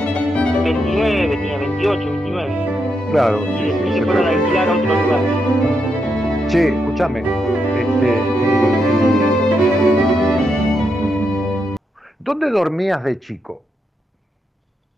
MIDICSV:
0, 0, Header, 1, 5, 480
1, 0, Start_track
1, 0, Key_signature, 1, "major"
1, 0, Tempo, 401606
1, 900, Tempo, 423729
1, 1381, Time_signature, 3, 2, 24, 8
1, 3300, Tempo, 393959
1, 7140, Tempo, 404585
1, 9060, Tempo, 390879
1, 11940, Tempo, 412655
1, 14013, End_track
2, 0, Start_track
2, 0, Title_t, "Violin"
2, 0, Program_c, 0, 40
2, 80, Note_on_c, 0, 76, 60
2, 123, Note_off_c, 0, 76, 0
2, 180, Note_on_c, 0, 78, 71
2, 274, Note_off_c, 0, 78, 0
2, 417, Note_on_c, 0, 79, 70
2, 532, Note_off_c, 0, 79, 0
2, 548, Note_on_c, 0, 78, 64
2, 593, Note_off_c, 0, 78, 0
2, 644, Note_on_c, 0, 74, 60
2, 739, Note_off_c, 0, 74, 0
2, 891, Note_on_c, 0, 72, 56
2, 941, Note_off_c, 0, 72, 0
2, 1006, Note_on_c, 0, 74, 51
2, 1117, Note_off_c, 0, 74, 0
2, 1124, Note_on_c, 0, 69, 49
2, 1215, Note_off_c, 0, 69, 0
2, 1363, Note_on_c, 0, 69, 50
2, 1869, Note_on_c, 0, 67, 37
2, 1886, Note_off_c, 0, 69, 0
2, 2600, Note_off_c, 0, 67, 0
2, 3293, Note_on_c, 0, 71, 48
2, 3785, Note_on_c, 0, 76, 58
2, 3803, Note_off_c, 0, 71, 0
2, 4276, Note_on_c, 0, 74, 49
2, 4294, Note_off_c, 0, 76, 0
2, 4757, Note_off_c, 0, 74, 0
2, 4769, Note_on_c, 0, 72, 61
2, 5690, Note_off_c, 0, 72, 0
2, 5697, Note_on_c, 0, 71, 63
2, 6168, Note_off_c, 0, 71, 0
2, 6191, Note_on_c, 0, 71, 59
2, 6647, Note_off_c, 0, 71, 0
2, 6654, Note_on_c, 0, 69, 59
2, 7138, Note_on_c, 0, 66, 48
2, 7156, Note_off_c, 0, 69, 0
2, 8343, Note_off_c, 0, 66, 0
2, 9060, Note_on_c, 0, 67, 49
2, 9509, Note_off_c, 0, 67, 0
2, 9527, Note_on_c, 0, 71, 68
2, 10493, Note_on_c, 0, 72, 75
2, 10511, Note_off_c, 0, 71, 0
2, 11435, Note_off_c, 0, 72, 0
2, 11443, Note_on_c, 0, 71, 75
2, 12380, Note_off_c, 0, 71, 0
2, 12390, Note_on_c, 0, 69, 58
2, 12863, Note_off_c, 0, 69, 0
2, 12870, Note_on_c, 0, 71, 44
2, 14013, Note_off_c, 0, 71, 0
2, 14013, End_track
3, 0, Start_track
3, 0, Title_t, "Violin"
3, 0, Program_c, 1, 40
3, 0, Note_on_c, 1, 62, 49
3, 420, Note_on_c, 1, 64, 48
3, 438, Note_off_c, 1, 62, 0
3, 903, Note_off_c, 1, 64, 0
3, 909, Note_on_c, 1, 66, 47
3, 1377, Note_off_c, 1, 66, 0
3, 1384, Note_on_c, 1, 59, 36
3, 1866, Note_off_c, 1, 59, 0
3, 1872, Note_on_c, 1, 59, 34
3, 2587, Note_off_c, 1, 59, 0
3, 2830, Note_on_c, 1, 71, 40
3, 4212, Note_off_c, 1, 71, 0
3, 4254, Note_on_c, 1, 72, 47
3, 5648, Note_off_c, 1, 72, 0
3, 5722, Note_on_c, 1, 71, 58
3, 6618, Note_off_c, 1, 71, 0
3, 6653, Note_on_c, 1, 69, 51
3, 8295, Note_off_c, 1, 69, 0
3, 8581, Note_on_c, 1, 71, 45
3, 9026, Note_off_c, 1, 71, 0
3, 9057, Note_on_c, 1, 71, 47
3, 9532, Note_off_c, 1, 71, 0
3, 9558, Note_on_c, 1, 71, 54
3, 10011, Note_off_c, 1, 71, 0
3, 10019, Note_on_c, 1, 72, 61
3, 11429, Note_off_c, 1, 72, 0
3, 11445, Note_on_c, 1, 74, 64
3, 11923, Note_off_c, 1, 74, 0
3, 11939, Note_on_c, 1, 76, 59
3, 12404, Note_on_c, 1, 78, 53
3, 12422, Note_off_c, 1, 76, 0
3, 12875, Note_on_c, 1, 71, 43
3, 12893, Note_off_c, 1, 78, 0
3, 13361, Note_off_c, 1, 71, 0
3, 13368, Note_on_c, 1, 71, 43
3, 14013, Note_off_c, 1, 71, 0
3, 14013, End_track
4, 0, Start_track
4, 0, Title_t, "Cello"
4, 0, Program_c, 2, 42
4, 0, Note_on_c, 2, 69, 49
4, 426, Note_on_c, 2, 67, 53
4, 444, Note_off_c, 2, 69, 0
4, 893, Note_on_c, 2, 69, 50
4, 910, Note_off_c, 2, 67, 0
4, 1388, Note_on_c, 2, 71, 43
4, 1405, Note_off_c, 2, 69, 0
4, 2606, Note_off_c, 2, 71, 0
4, 2831, Note_on_c, 2, 64, 65
4, 3069, Note_on_c, 2, 62, 53
4, 3086, Note_off_c, 2, 64, 0
4, 3197, Note_on_c, 2, 60, 51
4, 3214, Note_off_c, 2, 62, 0
4, 3294, Note_on_c, 2, 59, 53
4, 3312, Note_off_c, 2, 60, 0
4, 3541, Note_off_c, 2, 59, 0
4, 3546, Note_on_c, 2, 57, 52
4, 3642, Note_off_c, 2, 57, 0
4, 3788, Note_on_c, 2, 59, 62
4, 4039, Note_on_c, 2, 62, 64
4, 4057, Note_off_c, 2, 59, 0
4, 4272, Note_on_c, 2, 66, 77
4, 4291, Note_off_c, 2, 62, 0
4, 4513, Note_off_c, 2, 66, 0
4, 4533, Note_on_c, 2, 69, 70
4, 4625, Note_off_c, 2, 69, 0
4, 4767, Note_on_c, 2, 67, 77
4, 4989, Note_off_c, 2, 67, 0
4, 4997, Note_on_c, 2, 69, 78
4, 5224, Note_on_c, 2, 71, 87
4, 5242, Note_off_c, 2, 69, 0
4, 5457, Note_off_c, 2, 71, 0
4, 5464, Note_on_c, 2, 69, 79
4, 5559, Note_off_c, 2, 69, 0
4, 5702, Note_on_c, 2, 67, 90
4, 5949, Note_on_c, 2, 66, 74
4, 5967, Note_off_c, 2, 67, 0
4, 6061, Note_off_c, 2, 66, 0
4, 6069, Note_on_c, 2, 64, 71
4, 6115, Note_off_c, 2, 64, 0
4, 6175, Note_on_c, 2, 62, 81
4, 6412, Note_off_c, 2, 62, 0
4, 6418, Note_on_c, 2, 60, 67
4, 6659, Note_on_c, 2, 62, 73
4, 6677, Note_off_c, 2, 60, 0
4, 6887, Note_off_c, 2, 62, 0
4, 6894, Note_on_c, 2, 60, 57
4, 7015, Note_off_c, 2, 60, 0
4, 7030, Note_on_c, 2, 64, 57
4, 7139, Note_off_c, 2, 64, 0
4, 7146, Note_on_c, 2, 64, 64
4, 7619, Note_on_c, 2, 62, 51
4, 7637, Note_off_c, 2, 64, 0
4, 8344, Note_off_c, 2, 62, 0
4, 8589, Note_on_c, 2, 67, 76
4, 8684, Note_off_c, 2, 67, 0
4, 8824, Note_on_c, 2, 66, 67
4, 8961, Note_on_c, 2, 64, 61
4, 8978, Note_off_c, 2, 66, 0
4, 9054, Note_on_c, 2, 62, 70
4, 9073, Note_off_c, 2, 64, 0
4, 9300, Note_off_c, 2, 62, 0
4, 9307, Note_on_c, 2, 60, 68
4, 9534, Note_on_c, 2, 62, 75
4, 9553, Note_off_c, 2, 60, 0
4, 9897, Note_off_c, 2, 62, 0
4, 9911, Note_on_c, 2, 66, 74
4, 10030, Note_on_c, 2, 67, 88
4, 10048, Note_off_c, 2, 66, 0
4, 10258, Note_off_c, 2, 67, 0
4, 10265, Note_on_c, 2, 66, 83
4, 10312, Note_off_c, 2, 66, 0
4, 10390, Note_on_c, 2, 64, 74
4, 10437, Note_off_c, 2, 64, 0
4, 10493, Note_on_c, 2, 62, 94
4, 10723, Note_off_c, 2, 62, 0
4, 10731, Note_on_c, 2, 60, 82
4, 10829, Note_off_c, 2, 60, 0
4, 10978, Note_on_c, 2, 62, 85
4, 11076, Note_off_c, 2, 62, 0
4, 11354, Note_on_c, 2, 64, 87
4, 11399, Note_off_c, 2, 64, 0
4, 11441, Note_on_c, 2, 66, 94
4, 11568, Note_off_c, 2, 66, 0
4, 11594, Note_on_c, 2, 64, 80
4, 11639, Note_off_c, 2, 64, 0
4, 11693, Note_on_c, 2, 66, 87
4, 11917, Note_off_c, 2, 66, 0
4, 11924, Note_on_c, 2, 67, 90
4, 11974, Note_off_c, 2, 67, 0
4, 12056, Note_on_c, 2, 66, 76
4, 12102, Note_off_c, 2, 66, 0
4, 12165, Note_on_c, 2, 62, 71
4, 12389, Note_on_c, 2, 60, 64
4, 12406, Note_off_c, 2, 62, 0
4, 12518, Note_off_c, 2, 60, 0
4, 12526, Note_on_c, 2, 62, 64
4, 12638, Note_on_c, 2, 57, 58
4, 12656, Note_off_c, 2, 62, 0
4, 12880, Note_off_c, 2, 57, 0
4, 12887, Note_on_c, 2, 57, 61
4, 13371, Note_on_c, 2, 55, 48
4, 13388, Note_off_c, 2, 57, 0
4, 14013, Note_off_c, 2, 55, 0
4, 14013, End_track
5, 0, Start_track
5, 0, Title_t, "Grand piano"
5, 0, Program_c, 3, 0
5, 0, Note_on_c, 3, 42, 48
5, 155, Control_c, 3, 64, 127
5, 172, Note_on_c, 3, 62, 41
5, 176, Note_on_c, 3, 69, 44
5, 387, Note_off_c, 3, 62, 0
5, 389, Note_off_c, 3, 69, 0
5, 393, Note_off_c, 3, 42, 0
5, 418, Note_on_c, 3, 40, 52
5, 437, Control_c, 3, 64, 0
5, 617, Control_c, 3, 64, 127
5, 656, Note_on_c, 3, 67, 35
5, 659, Note_on_c, 3, 71, 36
5, 876, Note_off_c, 3, 67, 0
5, 879, Note_off_c, 3, 71, 0
5, 888, Note_off_c, 3, 40, 0
5, 904, Note_on_c, 3, 38, 45
5, 923, Control_c, 3, 64, 0
5, 1095, Control_c, 3, 64, 127
5, 1140, Note_on_c, 3, 62, 30
5, 1143, Note_on_c, 3, 74, 35
5, 1358, Note_off_c, 3, 62, 0
5, 1360, Note_off_c, 3, 74, 0
5, 1370, Note_off_c, 3, 38, 0
5, 1381, Note_on_c, 3, 43, 34
5, 1407, Control_c, 3, 64, 0
5, 1611, Control_c, 3, 64, 127
5, 1630, Note_on_c, 3, 55, 27
5, 1872, Note_on_c, 3, 50, 25
5, 2023, Note_off_c, 3, 55, 0
5, 2119, Note_on_c, 3, 62, 24
5, 2263, Note_off_c, 3, 50, 0
5, 2358, Note_on_c, 3, 50, 25
5, 2505, Note_off_c, 3, 62, 0
5, 2600, Note_on_c, 3, 55, 26
5, 2745, Note_off_c, 3, 50, 0
5, 2796, Note_off_c, 3, 43, 0
5, 2832, Note_on_c, 3, 43, 36
5, 2839, Note_off_c, 3, 55, 0
5, 2863, Control_c, 3, 64, 0
5, 3060, Note_off_c, 3, 43, 0
5, 3061, Note_on_c, 3, 55, 30
5, 3070, Note_on_c, 3, 62, 32
5, 3071, Note_on_c, 3, 71, 36
5, 3084, Control_c, 3, 64, 127
5, 3490, Note_off_c, 3, 55, 0
5, 3494, Note_off_c, 3, 62, 0
5, 3495, Note_off_c, 3, 71, 0
5, 3541, Note_on_c, 3, 55, 29
5, 3543, Note_on_c, 3, 62, 29
5, 3547, Note_on_c, 3, 71, 34
5, 3975, Note_off_c, 3, 55, 0
5, 3976, Note_off_c, 3, 62, 0
5, 3978, Note_off_c, 3, 71, 0
5, 4017, Note_on_c, 3, 55, 35
5, 4026, Note_on_c, 3, 62, 36
5, 4027, Note_on_c, 3, 71, 39
5, 4238, Note_off_c, 3, 55, 0
5, 4243, Note_off_c, 3, 62, 0
5, 4244, Note_off_c, 3, 71, 0
5, 4258, Note_on_c, 3, 42, 47
5, 4291, Control_c, 3, 64, 0
5, 4498, Note_off_c, 3, 42, 0
5, 4506, Note_on_c, 3, 57, 39
5, 4513, Note_on_c, 3, 62, 43
5, 4515, Note_on_c, 3, 72, 44
5, 4517, Control_c, 3, 64, 127
5, 4941, Note_off_c, 3, 57, 0
5, 4945, Note_off_c, 3, 62, 0
5, 4946, Note_off_c, 3, 72, 0
5, 4985, Note_on_c, 3, 57, 41
5, 4989, Note_on_c, 3, 62, 40
5, 4995, Note_on_c, 3, 72, 43
5, 5415, Note_off_c, 3, 57, 0
5, 5418, Note_off_c, 3, 62, 0
5, 5421, Note_off_c, 3, 72, 0
5, 5458, Note_on_c, 3, 57, 48
5, 5460, Note_on_c, 3, 62, 45
5, 5469, Note_on_c, 3, 72, 49
5, 5675, Note_off_c, 3, 57, 0
5, 5676, Note_off_c, 3, 62, 0
5, 5681, Note_off_c, 3, 72, 0
5, 5697, Note_on_c, 3, 43, 59
5, 5727, Control_c, 3, 64, 0
5, 5923, Control_c, 3, 64, 127
5, 5931, Note_off_c, 3, 43, 0
5, 5939, Note_on_c, 3, 59, 48
5, 5946, Note_on_c, 3, 62, 46
5, 5949, Note_on_c, 3, 71, 50
5, 6370, Note_off_c, 3, 59, 0
5, 6374, Note_off_c, 3, 62, 0
5, 6376, Note_off_c, 3, 71, 0
5, 6423, Note_on_c, 3, 59, 38
5, 6428, Note_on_c, 3, 71, 41
5, 6429, Note_on_c, 3, 62, 38
5, 6635, Note_off_c, 3, 59, 0
5, 6638, Note_off_c, 3, 71, 0
5, 6639, Note_off_c, 3, 62, 0
5, 6664, Note_on_c, 3, 36, 56
5, 6681, Control_c, 3, 64, 0
5, 6874, Control_c, 3, 64, 127
5, 6894, Note_off_c, 3, 36, 0
5, 6906, Note_on_c, 3, 60, 38
5, 6912, Note_on_c, 3, 64, 38
5, 6916, Note_on_c, 3, 69, 38
5, 7122, Note_off_c, 3, 60, 0
5, 7125, Note_off_c, 3, 64, 0
5, 7127, Note_off_c, 3, 69, 0
5, 7146, Note_on_c, 3, 38, 42
5, 7167, Control_c, 3, 64, 0
5, 7334, Control_c, 3, 64, 127
5, 7376, Note_off_c, 3, 38, 0
5, 7387, Note_on_c, 3, 57, 33
5, 7389, Note_on_c, 3, 62, 31
5, 7397, Note_on_c, 3, 66, 36
5, 7820, Note_off_c, 3, 57, 0
5, 7821, Note_off_c, 3, 62, 0
5, 7825, Note_off_c, 3, 66, 0
5, 7864, Note_on_c, 3, 57, 29
5, 7868, Note_on_c, 3, 62, 28
5, 7873, Note_on_c, 3, 66, 32
5, 8298, Note_off_c, 3, 57, 0
5, 8299, Note_off_c, 3, 62, 0
5, 8302, Note_off_c, 3, 66, 0
5, 8345, Note_on_c, 3, 57, 28
5, 8345, Note_on_c, 3, 62, 30
5, 8350, Note_on_c, 3, 66, 32
5, 8561, Note_off_c, 3, 57, 0
5, 8561, Note_off_c, 3, 62, 0
5, 8563, Note_off_c, 3, 66, 0
5, 8576, Note_on_c, 3, 43, 49
5, 8610, Control_c, 3, 64, 0
5, 8812, Note_off_c, 3, 43, 0
5, 8812, Note_on_c, 3, 59, 37
5, 8819, Note_on_c, 3, 62, 38
5, 8822, Control_c, 3, 64, 127
5, 8825, Note_on_c, 3, 67, 39
5, 9248, Note_off_c, 3, 59, 0
5, 9252, Note_off_c, 3, 62, 0
5, 9255, Note_off_c, 3, 67, 0
5, 9296, Note_on_c, 3, 59, 35
5, 9304, Note_on_c, 3, 62, 38
5, 9308, Note_on_c, 3, 67, 42
5, 9730, Note_off_c, 3, 59, 0
5, 9735, Note_off_c, 3, 62, 0
5, 9737, Note_off_c, 3, 67, 0
5, 9766, Note_on_c, 3, 59, 44
5, 9771, Note_on_c, 3, 62, 45
5, 9773, Note_on_c, 3, 67, 47
5, 9989, Note_off_c, 3, 59, 0
5, 9991, Note_off_c, 3, 62, 0
5, 9992, Note_off_c, 3, 67, 0
5, 10012, Note_on_c, 3, 43, 56
5, 10045, Control_c, 3, 64, 0
5, 10247, Note_on_c, 3, 57, 48
5, 10249, Note_off_c, 3, 43, 0
5, 10250, Control_c, 3, 64, 127
5, 10256, Note_on_c, 3, 60, 51
5, 10261, Note_on_c, 3, 69, 54
5, 10685, Note_off_c, 3, 57, 0
5, 10690, Note_off_c, 3, 60, 0
5, 10693, Note_off_c, 3, 69, 0
5, 10725, Note_on_c, 3, 57, 49
5, 10732, Note_on_c, 3, 60, 51
5, 10734, Note_on_c, 3, 69, 52
5, 11164, Note_off_c, 3, 57, 0
5, 11168, Note_off_c, 3, 60, 0
5, 11169, Note_off_c, 3, 69, 0
5, 11209, Note_on_c, 3, 57, 52
5, 11215, Note_on_c, 3, 60, 48
5, 11220, Note_on_c, 3, 69, 57
5, 11429, Note_off_c, 3, 57, 0
5, 11433, Note_off_c, 3, 60, 0
5, 11435, Note_off_c, 3, 69, 0
5, 11451, Note_on_c, 3, 42, 65
5, 11483, Control_c, 3, 64, 0
5, 11681, Control_c, 3, 64, 127
5, 11685, Note_on_c, 3, 57, 48
5, 11688, Note_off_c, 3, 42, 0
5, 11694, Note_on_c, 3, 62, 49
5, 11696, Note_on_c, 3, 69, 57
5, 11908, Note_off_c, 3, 57, 0
5, 11913, Note_off_c, 3, 62, 0
5, 11914, Note_off_c, 3, 69, 0
5, 11924, Note_on_c, 3, 40, 58
5, 11961, Control_c, 3, 64, 0
5, 12150, Control_c, 3, 64, 127
5, 12156, Note_off_c, 3, 40, 0
5, 12166, Note_on_c, 3, 55, 42
5, 12171, Note_on_c, 3, 67, 41
5, 12175, Note_on_c, 3, 71, 42
5, 12380, Note_off_c, 3, 55, 0
5, 12384, Note_off_c, 3, 67, 0
5, 12386, Note_off_c, 3, 71, 0
5, 12394, Note_on_c, 3, 38, 56
5, 12430, Control_c, 3, 64, 0
5, 12623, Control_c, 3, 64, 127
5, 12633, Note_off_c, 3, 38, 0
5, 12636, Note_on_c, 3, 54, 36
5, 12637, Note_on_c, 3, 62, 36
5, 12644, Note_on_c, 3, 74, 39
5, 12859, Note_off_c, 3, 54, 0
5, 12859, Note_off_c, 3, 62, 0
5, 12863, Note_off_c, 3, 74, 0
5, 12878, Note_on_c, 3, 43, 43
5, 12914, Control_c, 3, 64, 0
5, 13109, Control_c, 3, 64, 127
5, 13114, Note_on_c, 3, 55, 33
5, 13119, Note_off_c, 3, 43, 0
5, 13121, Note_on_c, 3, 62, 32
5, 13124, Note_on_c, 3, 71, 36
5, 13562, Note_off_c, 3, 55, 0
5, 13566, Note_off_c, 3, 62, 0
5, 13567, Note_off_c, 3, 71, 0
5, 13610, Note_on_c, 3, 55, 29
5, 13610, Note_on_c, 3, 62, 27
5, 13621, Note_on_c, 3, 71, 33
5, 14013, Note_off_c, 3, 55, 0
5, 14013, Note_off_c, 3, 62, 0
5, 14013, Note_off_c, 3, 71, 0
5, 14013, End_track
0, 0, End_of_file